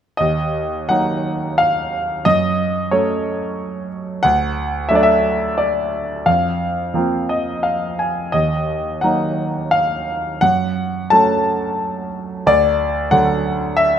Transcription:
0.17 2.22 D#2 soft
0.17 0.84 D#5 medium
0.89 2.22 F#3 soft
0.89 2.22 A#3 soft
0.89 2.22 D#4 soft
0.89 1.60 F#5 medium
1.58 2.27 F5 medium
2.25 4.21 F#2 soft
2.25 2.88 D#5 medium
2.91 4.20 F#3 soft
2.91 4.21 A3 soft
2.91 4.21 C#4 soft
2.91 3.87 C#5 medium
4.23 6.23 D2 medium
4.23 4.86 F#5 medium
4.89 6.23 F#3 soft
4.89 6.23 A3 soft
4.89 6.23 D4 soft
4.89 4.97 E5 medium
4.95 5.03 D5 medium
5.03 5.59 E5 medium
5.58 6.28 D5 medium
6.26 8.30 F2 soft
6.26 7.59 F5 medium
6.94 8.30 F3 soft
6.94 8.30 A#3 soft
6.94 8.30 C4 soft
7.29 7.62 D#5 medium
7.63 7.96 F5 soft
7.99 8.32 G#5 soft
8.32 10.38 D#2 soft
8.32 9.05 D#5 medium
9.01 10.39 F#3 soft
9.01 10.39 A#3 soft
9.01 10.39 D#4 soft
9.01 9.74 F#5 medium
9.71 10.44 F5 medium
10.41 12.42 F#2 soft
10.41 11.13 F#5 medium
11.10 12.42 F#3 soft
11.10 12.42 A3 soft
11.10 12.42 C#4 soft
11.10 12.08 A5 medium
12.46 13.99 D2 medium
12.46 13.14 D5 medium
13.11 13.99 D3 soft
13.11 13.99 F#3 soft
13.11 13.99 A3 soft
13.11 13.79 F#5 medium
13.77 13.99 E5 medium

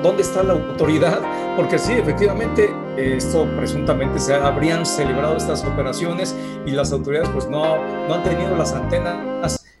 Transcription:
0.00 0.79 D#3 medium
0.00 0.82 G3 medium
0.00 0.83 C4 medium
0.00 0.83 C4 loud
0.00 0.83 D#4 medium
0.00 0.84 F4 medium
0.00 0.84 A#4 loud
0.25 muted fretless electric bass stroke soft
0.43 0.60 A#1 loud
0.82 1.00 G2 medium
0.82 1.18 G3 medium
0.82 1.19 C4 medium
0.82 1.19 D#4 medium
0.82 1.19 F4 medium
0.82 1.25 G4 loud
0.82 1.19 A#4 medium
1.22 1.79 G3 medium
1.22 1.80 C4 medium
1.22 1.80 D#4 medium
1.22 2.17 F4 loud
1.22 1.80 F4 medium
1.22 1.80 A#4 loud
1.83 2.37 A#1 loud
1.83 3.99 D#3 medium
1.83 3.98 G3 medium
1.83 3.98 C4 medium
1.83 3.99 F4 medium
1.83 4.00 A#4 medium
2.43 2.60 D#2 loud
2.43 2.85 D4 loud
2.83 4.05 C4 loud
3.05 3.19 A#1 medium
3.23 3.86 D#2 loud
3.85 3.99 A#1 medium
4.02 4.20 C2 loud
4.02 4.38 G3 medium
4.02 4.38 C4 medium
4.02 4.39 D#4 medium
4.02 4.39 F4 medium
4.02 4.45 G4 loud
4.02 4.39 A#4 medium
4.42 4.60 G#1 loud
4.42 4.99 G#3 medium
4.42 4.99 C4 medium
4.42 5.00 D#4 medium
4.42 5.63 F4 loud
4.42 5.00 G4 medium
4.42 5.00 C5 loud
5.04 5.57 D#2 loud
5.04 7.19 D#3 medium
5.04 7.18 G#3 medium
5.04 7.19 C4 medium
5.04 7.19 G4 medium
5.04 7.20 C5 medium
5.63 5.80 G#1 loud
5.63 6.00 D4 loud
6.03 6.93 C4 loud
6.65 muted fretless electric bass stroke soft
6.83 7.00 D#2 loud
7.23 7.40 C2 medium
7.23 7.59 G#3 medium
7.23 7.59 C4 medium
7.23 7.59 D#4 medium
7.23 7.39 G4 loud
7.23 7.59 G4 medium
7.23 7.59 C5 medium
7.62 8.19 G#3 medium
7.62 8.20 C4 medium
7.62 8.20 D#4 medium
7.62 8.85 F4 loud
7.62 8.20 G4 medium
7.62 8.20 C5 loud
8.23 8.77 D#2 loud
8.23 9.57 G#3 medium
8.23 9.57 C4 medium
8.23 9.57 D#4 medium
8.23 9.57 G4 medium
8.23 9.57 C5 medium
8.83 9.00 G#1 medium
8.83 9.25 D#4 loud
9.23 9.57 C4 loud
9.45 9.57 D#2 medium

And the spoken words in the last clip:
¿Dónde está la autoridad? Porque sí, efectivamente, esto presuntamente se habrían celebrado estas operaciones y las autoridades pues no, no han tenido las antenas